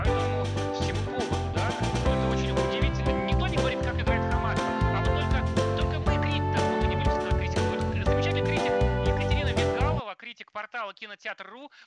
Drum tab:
CC |x---------------|x---------------|----------------|----------------|
RD |----------------|--x-x-x-x-x-x-x-|x-x-x-x-x-x-x-x-|x-x-x-x-x-x-x-x-|
SD |oo-oo-oo-oo-oooo|---oo------oo---|----o----o-oo---|----o----o--o---|
BD |o---------------|o-----o-o-o-----|o-o---o-o-o---o-|o-----o-o-o-----|

CC |----------------|
RD |x-x-x-x-x-x-x-x-|
SD |---oo----o-oo---|
BD |o-----o-o-o---o-|